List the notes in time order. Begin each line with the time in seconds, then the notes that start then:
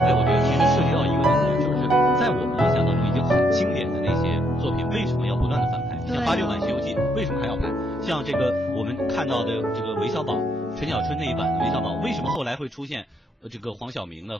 Already playing: E1 E2 C#5 F#5
0.11 E3
0.27 G#3 G#4 E5
0.44 C#4
0.60 G#3 C#5 G#5
0.77 E3
0.93 C#4
1.09 E4
1.24 D2 D5 B5
1.41 F#3
1.58 D3
1.75 B3
1.90 F#4 B4 F#5
2.08 B3
2.26 F#4
2.43 B3
2.59 E1 E2 G#4 E5
2.78 E3
2.95 G#3
3.12 B3
3.30 F#2 F#4 D5
3.50 A3
3.69 F#3
3.88 D4
4.07 E1 E2 E4 B4
4.28 G#3
4.47 B3
4.66 E4
4.85 G#3
5.04 B2
5.21 G#3
5.40 B3
5.51 A1
5.57 F#5
5.93 E2
6.26 A3 C#4 E4 E5
6.62 A3 D5
6.96 C#2 C#5
7.30 C#3 B4
7.63 A3 C#4 E4 A4
7.99 A3
8.33 F#2 D5
8.68 C#3
8.98 A3 C#4 F#4 C#5
9.30 A3 B4
9.58 A2
9.64 A4
9.96 F#3 G#4
10.29 A3 C#4 F#4
10.62 A3
10.88 E2
10.94 F#5
11.27 E3 E5
11.43 F#5
11.60 G#3 C#4 E4 G#5
11.93 G#3
12.24 D2 B5